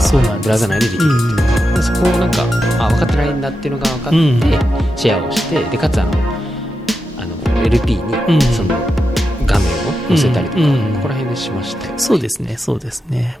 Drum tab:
CC |----------------|----------------|----------------|----------------|
HH |x-x-xxx-x-x-x-x-|x-x-xxx-x-x-x-x-|----------------|----------------|
SD |--------o-------|--------o-------|--------o-------|--------o-------|
BD |o-------------o-|o-o----------oo-|o-------------o-|o-o----------oo-|

CC |----------------|----------------|----x-----------|----------------|
HH |----------------|----------------|----------------|----------------|
SD |--------o-------|-o------o-------|o---------------|----------------|
BD |o-------------o-|o-o----------oo-|o---o-----------|----------------|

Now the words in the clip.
そうなんブラウザ内でできるっていうのが、でそこをなんかあ分かってないんだっていうのが分かって、うん。シェアをしてでかつあの あの LP うん。にその画面を載せたりとか、ここら辺でしましたよそうですね、そうですね。